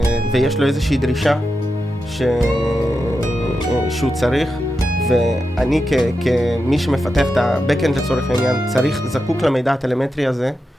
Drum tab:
HH |xxxxxx|xxxxxx|xxxxxx|xxxxxx|
SD |---r--|---r--|---r--|---r--|
BD |o-o---|o-----|o-o---|o-----|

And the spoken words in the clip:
ויש לו איזושהי דרישה ש, אה, שהוא צריך, ואני כ, כמי שמפתח את ה-Backend לצורך העניין, צריך, זקוק למידע הטלמטרי הזה,